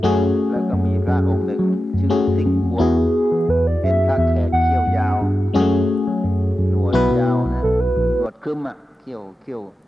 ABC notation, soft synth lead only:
X:1
M:4/4
L:1/16
Q:1/4=87
K:E
V:1 name="Soft synth lead"
z16 | F G3 B =d e2 e2 f4 z2 | z12 A B3 |]